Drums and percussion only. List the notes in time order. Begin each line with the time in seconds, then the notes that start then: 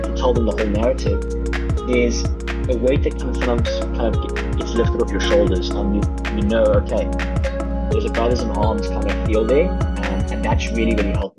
0.04 cross-stick, closed hi-hat
0.36 kick, cabasa
0.51 closed hi-hat
0.59 clap
0.75 kick, closed hi-hat
0.83 cross-stick, cabasa
0.98 closed hi-hat
1.07 kick
1.22 closed hi-hat
1.30 cabasa
1.46 closed hi-hat
1.54 clap
1.70 kick, cross-stick, closed hi-hat
1.78 cabasa
1.93 cross-stick, closed hi-hat
2.25 kick, cross-stick, cabasa
2.40 closed hi-hat
2.49 clap
2.64 kick, closed hi-hat
2.72 cabasa
2.87 closed hi-hat
2.96 kick
3.11 closed hi-hat
3.19 cabasa
3.35 closed hi-hat
3.43 clap
3.58 kick, cross-stick, closed hi-hat
3.66 clap, cabasa
3.82 cross-stick, closed hi-hat
4.14 kick, cabasa
4.29 closed hi-hat
4.37 clap
4.53 kick, closed hi-hat
4.61 cross-stick, cabasa
4.76 closed hi-hat
4.84 kick
5.00 closed hi-hat
5.08 cabasa
5.24 closed hi-hat
5.31 clap
5.47 kick, cross-stick, closed hi-hat
5.55 cabasa
5.71 cross-stick, closed hi-hat
6.02 kick, cross-stick, cabasa
6.18 closed hi-hat
6.26 clap
6.41 kick, closed hi-hat
6.50 cabasa
6.65 closed hi-hat
6.74 kick
6.89 closed hi-hat
6.97 cabasa
7.13 closed hi-hat
7.20 clap
7.36 kick, cross-stick, closed hi-hat
7.45 clap, cabasa
7.60 cross-stick, closed hi-hat
7.92 kick, cabasa
8.07 closed hi-hat
8.16 clap
8.31 kick, closed hi-hat
8.39 cross-stick, cabasa
8.55 closed hi-hat
8.63 kick
8.78 closed hi-hat
8.87 cabasa
9.02 closed hi-hat
9.10 clap
9.26 kick, cross-stick, closed hi-hat
9.34 cabasa
9.49 cross-stick, closed hi-hat
9.81 kick, cross-stick, cabasa
9.96 closed hi-hat
10.04 clap
10.20 kick, closed hi-hat
10.28 cabasa
10.43 closed hi-hat
10.52 kick
10.67 closed hi-hat
10.75 cabasa
10.91 closed hi-hat
10.99 clap
11.14 kick, cross-stick, closed hi-hat